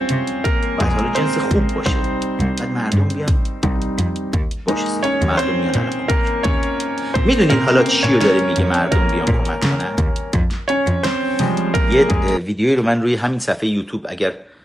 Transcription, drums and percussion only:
0.09 closed hi-hat
0.27 closed hi-hat
0.45 kick, closed hi-hat
0.63 closed hi-hat
0.80 kick, closed hi-hat
0.99 closed hi-hat
1.16 closed hi-hat
1.33 closed hi-hat
1.51 kick, closed hi-hat
1.69 closed hi-hat
1.86 kick, closed hi-hat
2.04 closed hi-hat
2.22 closed hi-hat
2.40 closed hi-hat
2.58 closed hi-hat
2.92 closed hi-hat
3.10 closed hi-hat
3.28 kick, closed hi-hat
3.45 closed hi-hat
3.63 kick, closed hi-hat
3.82 closed hi-hat
3.99 closed hi-hat
4.16 closed hi-hat
4.33 kick, closed hi-hat
4.51 closed hi-hat
4.68 closed hi-hat
4.86 closed hi-hat
5.04 closed hi-hat
5.22 closed hi-hat
5.39 closed hi-hat
5.74 closed hi-hat
5.92 closed hi-hat
6.10 kick, closed hi-hat
6.27 closed hi-hat
6.44 kick, closed hi-hat
6.63 closed hi-hat
6.80 closed hi-hat
6.98 closed hi-hat
7.15 kick, closed hi-hat
7.33 closed hi-hat
7.50 closed hi-hat
7.68 snare, closed hi-hat
7.86 closed hi-hat
8.04 closed hi-hat
8.21 snare, closed hi-hat
8.39 closed hi-hat
8.56 closed hi-hat
8.74 closed hi-hat
8.92 kick, closed hi-hat
9.09 closed hi-hat
9.27 kick, closed hi-hat
9.45 closed hi-hat
9.62 snare, closed hi-hat
9.80 closed hi-hat
9.98 kick, closed hi-hat
10.16 closed hi-hat
10.33 kick, closed hi-hat
10.51 snare, closed hi-hat
10.69 closed hi-hat
10.87 closed hi-hat
11.04 snare, closed hi-hat
11.39 closed hi-hat
11.57 closed hi-hat
11.75 kick, closed hi-hat
11.92 closed hi-hat
12.10 kick, closed hi-hat
12.28 closed hi-hat

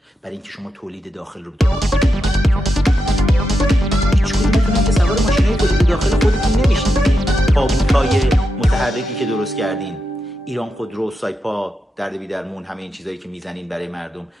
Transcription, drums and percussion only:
1.61 kick, closed hi-hat
1.82 open hi-hat
1.92 closed hi-hat
2.03 kick, snare, closed hi-hat
2.24 open hi-hat
2.34 closed hi-hat
2.45 kick, closed hi-hat
2.66 open hi-hat
2.76 closed hi-hat
2.87 kick, snare, closed hi-hat
3.08 open hi-hat
3.18 closed hi-hat
3.29 kick, closed hi-hat
3.50 open hi-hat
3.60 closed hi-hat
3.70 kick, snare, closed hi-hat
3.91 open hi-hat
4.02 closed hi-hat
4.12 kick, closed hi-hat
4.33 open hi-hat
4.44 closed hi-hat
4.54 kick, snare, closed hi-hat
4.75 open hi-hat
4.86 closed hi-hat
4.96 kick, closed hi-hat
5.17 open hi-hat
5.28 closed hi-hat
5.38 kick, snare, closed hi-hat
5.59 open hi-hat
5.70 closed hi-hat
5.80 kick, closed hi-hat
6.01 open hi-hat
6.12 closed hi-hat
6.22 kick, snare, closed hi-hat
6.43 open hi-hat
6.54 closed hi-hat
6.64 kick, closed hi-hat
6.85 open hi-hat
6.96 closed hi-hat
7.06 kick, snare, closed hi-hat
7.27 open hi-hat
7.38 closed hi-hat
7.48 kick, closed hi-hat
7.69 open hi-hat
7.80 closed hi-hat
7.90 kick, snare, closed hi-hat
8.11 open hi-hat
8.22 closed hi-hat
8.32 kick, snare
8.63 kick, crash

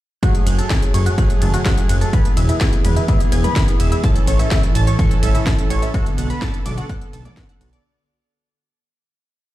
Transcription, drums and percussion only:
0.23 kick, closed hi-hat, ride
0.35 closed hi-hat
0.47 closed hi-hat, ride
0.59 closed hi-hat
0.70 kick, snare, closed hi-hat, ride
0.82 closed hi-hat
0.94 closed hi-hat, ride
1.06 closed hi-hat
1.18 kick, closed hi-hat, ride
1.30 closed hi-hat
1.42 closed hi-hat, mid tom, ride
1.54 closed hi-hat
1.66 kick, snare, closed hi-hat, ride
1.78 closed hi-hat
1.89 closed hi-hat, ride
2.01 closed hi-hat
2.13 kick, closed hi-hat, ride
2.25 closed hi-hat
2.37 closed hi-hat, ride
2.49 closed hi-hat
2.61 kick, snare, closed hi-hat, ride
2.73 closed hi-hat
2.85 closed hi-hat, mid tom, ride
2.96 closed hi-hat
3.08 kick, closed hi-hat, mid tom, ride
3.20 closed hi-hat
3.32 closed hi-hat, ride
3.44 closed hi-hat, mid tom
3.56 kick, snare, closed hi-hat, ride
3.68 closed hi-hat
3.80 closed hi-hat, ride
3.92 closed hi-hat
4.04 kick, closed hi-hat, ride
4.16 closed hi-hat
4.27 closed hi-hat, ride
4.39 closed hi-hat
4.51 kick, snare, closed hi-hat, ride
4.63 closed hi-hat
4.75 closed hi-hat, ride
4.87 closed hi-hat
4.99 kick, closed hi-hat, ride
5.11 closed hi-hat
5.23 closed hi-hat, mid tom, ride
5.35 closed hi-hat
5.47 kick, snare, closed hi-hat, ride
5.59 closed hi-hat
5.70 closed hi-hat, ride
5.82 closed hi-hat
5.94 kick, closed hi-hat, ride
6.06 closed hi-hat
6.18 closed hi-hat, ride
6.30 closed hi-hat
6.42 kick, snare, closed hi-hat, ride
6.54 closed hi-hat
6.66 closed hi-hat, mid tom, ride
6.78 closed hi-hat
6.89 kick, closed hi-hat, mid tom, ride
7.01 closed hi-hat
7.13 closed hi-hat, ride
7.25 closed hi-hat, mid tom
7.37 kick, snare, closed hi-hat, ride
7.49 closed hi-hat
7.61 closed hi-hat, ride
7.73 closed hi-hat

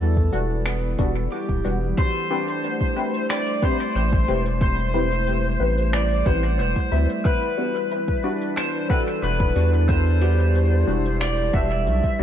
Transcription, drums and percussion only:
0.17 kick
0.33 shaker
0.66 finger snap
0.99 kick, shaker
1.49 kick
1.65 shaker
1.98 kick, shaker
2.15 shaker
2.48 shaker
2.64 shaker
2.81 kick
3.14 shaker
3.30 finger snap, shaker
3.47 shaker
3.62 kick
3.80 shaker
3.96 shaker
4.13 kick
4.46 shaker
4.61 kick, shaker
4.79 shaker
5.11 shaker
5.27 shaker
5.77 shaker
5.93 finger snap, shaker
6.10 shaker
6.26 kick
6.43 shaker
6.59 shaker
6.76 kick, shaker
7.09 shaker
7.25 kick, shaker
7.42 shaker
7.75 shaker
7.91 shaker
8.08 kick
8.41 shaker
8.57 finger snap, shaker
8.75 shaker
8.90 kick
9.08 shaker
9.23 shaker
9.40 kick
9.73 shaker
9.89 kick, shaker
10.07 shaker
10.39 shaker
10.55 shaker
11.05 shaker
11.21 finger snap, shaker
11.38 shaker
11.54 kick
11.71 shaker
11.87 shaker
12.04 kick, shaker

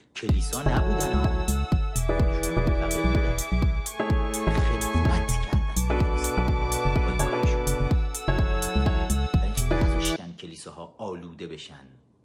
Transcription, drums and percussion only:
0.29 kick
0.53 open hi-hat
0.77 kick
1.00 open hi-hat
1.24 kick
1.48 open hi-hat
1.72 kick
1.96 open hi-hat
2.20 kick
2.43 open hi-hat
2.67 kick
2.91 open hi-hat
3.15 kick
3.38 open hi-hat
3.62 kick
3.86 open hi-hat
4.10 kick
4.34 open hi-hat
4.58 kick
4.81 open hi-hat
5.05 kick
5.29 open hi-hat
5.53 kick
5.76 open hi-hat
6.00 kick
6.24 open hi-hat
6.48 kick
6.72 open hi-hat
6.96 kick
7.19 open hi-hat
7.43 kick
7.67 open hi-hat
7.91 kick
8.15 open hi-hat
8.39 kick
8.62 open hi-hat
8.86 kick
9.10 open hi-hat
9.34 kick
9.57 open hi-hat
9.81 kick
10.05 open hi-hat

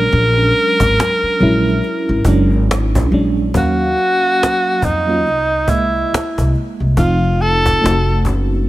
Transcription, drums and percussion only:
0.11 cajon slap
0.37 cajon slap
0.54 cajon slap
0.80 cajon bass
1.00 cajon slap
1.22 cajon slap
1.40 cajon slap
1.65 cajon slap
1.68 cajon slap
1.83 cajon slap
2.08 cajon slap
2.25 cajon bass
2.51 cajon slap
2.71 cajon slap
2.95 cajon bass, cajon slap
3.11 cajon slap
3.37 cajon slap
3.54 cajon bass
3.80 cajon slap
3.97 cajon slap
4.23 cajon slap
4.43 cajon slap
4.65 cajon slap
4.82 cajon bass
5.08 cajon slap
5.11 cajon slap
5.26 cajon slap
5.51 cajon slap
5.68 cajon bass
5.94 cajon slap
6.14 cajon slap
6.38 cajon bass, cajon slap
6.54 cajon slap
6.80 cajon slap
6.97 cajon bass
7.23 cajon slap
7.40 cajon slap
7.66 cajon bass
7.86 cajon slap
8.08 cajon slap
8.25 cajon bass
8.51 cajon slap
8.54 cajon slap

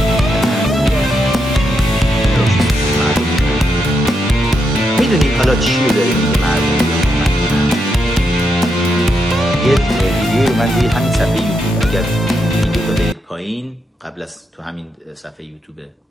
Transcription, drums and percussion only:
0.19 kick
0.42 snare, open hi-hat
0.88 kick, open hi-hat
1.33 snare, open hi-hat
1.56 kick
1.79 kick, open hi-hat
2.02 kick
2.24 kick
2.36 mid tom
2.47 mid tom
2.60 snare
2.70 kick, crash
2.93 crash
3.16 snare, crash
3.38 kick, crash
3.61 kick, crash
3.84 crash
4.07 snare, crash
4.30 kick, crash
4.43 snare
4.52 kick, crash
4.76 crash
4.98 snare, crash
5.21 kick, crash
5.34 snare
5.43 kick, crash
5.66 crash
5.89 snare, crash
6.11 crash
6.24 snare
6.34 kick, crash
6.57 crash
6.79 snare, crash
7.03 kick, crash
7.26 kick, crash
7.49 crash
7.71 snare, crash
7.94 kick, crash
8.07 snare
8.16 kick, crash
8.39 crash
8.62 snare, crash
8.85 crash
8.97 snare
9.07 kick, crash
9.30 crash
9.54 high tom
9.65 mid tom
9.77 kick
9.90 snare
10.00 kick, open hi-hat
10.24 open hi-hat
10.46 snare, open hi-hat
10.69 open hi-hat
10.80 kick
10.92 kick, open hi-hat
11.15 kick, open hi-hat
11.37 snare, open hi-hat
11.61 open hi-hat
11.83 kick, open hi-hat
12.07 open hi-hat
12.29 snare, open hi-hat
12.53 open hi-hat
12.63 kick
12.75 kick, open hi-hat
12.97 kick, snare, open hi-hat

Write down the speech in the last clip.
بعد مردم بیان باشه سیده مردم میان الان کمکت می‌کنن. می‌دونین حالا چی رو داره میگه مردم بیان کمک کنن؟ یه ویدیویی رو من روی همین صفحه یوتیوب اگر یکی دو تا برید پایین قبل از تو همین صفحه یوتیوب